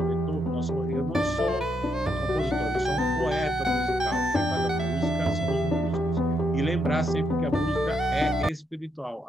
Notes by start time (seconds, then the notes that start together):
Already playing: E2
0.00 G4
0.46 B3
0.69 G4
0.93 B3
1.15 B1 D4 D5, frame drum
1.38 A4 E5
1.48 C5
1.61 B4
1.83 D4
1.94 C5
2.06 D5, frame drum
2.29 F#4
2.39 E5
2.51 D4 F#5
2.75 F#4, frame drum
2.85 G5
2.98 B3 A5, frame drum
3.20 F#4, frame drum
3.29 G5 A5
3.44 F#5, frame drum
3.65 B3 F#5, frame drum
3.88 F#4
4.00 G5
4.12 B3 A5
4.33 E2 D4 G5, frame drum
4.57 G4
4.69 F#5
4.80 E5
5.03 D4
5.26 frame drum
5.48 G4
5.71 D4
5.93 G4, frame drum
6.17 B3, frame drum
6.39 G4, frame drum
6.62 frame drum
6.85 B3, frame drum
7.08 G4
7.30 B3
7.52 B1 D4 D5, frame drum
7.75 A4
7.89 E5
7.99 F#5
8.21 D4 F#5
8.33 E5
8.43 D5, frame drum